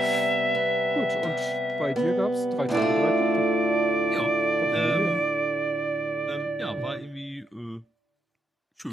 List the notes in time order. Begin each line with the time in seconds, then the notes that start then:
Already playing: C3 G3 B3 E5
0.55 B3
1.23 G3
1.96 B3
2.69 D2 A2 D5
2.74 D3 A3
2.79 D4 F4